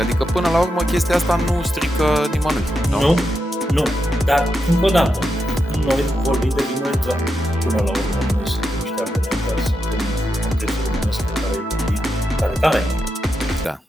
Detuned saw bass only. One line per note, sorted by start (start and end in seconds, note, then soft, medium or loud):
0.00 0.10 A1 loud
0.12 0.61 A1 loud
0.80 1.64 A1 loud
1.82 2.15 B1 loud
2.33 2.66 A1 loud
2.67 2.83 A1 loud
2.84 3.34 A1 loud
3.87 5.22 A1 loud
5.23 5.56 A1 loud
5.57 6.07 A1 loud
6.08 6.58 A1 loud
6.93 7.77 E2 loud
7.79 8.11 A1 loud
8.13 8.28 C2 loud
8.30 8.80 A1 loud
9.32 10.67 A1 loud
10.68 11.01 A1 loud
11.03 11.52 A1 loud
11.71 12.55 A1 loud
12.73 13.06 B1 loud
13.24 13.57 A1 loud
13.58 13.65 A1 loud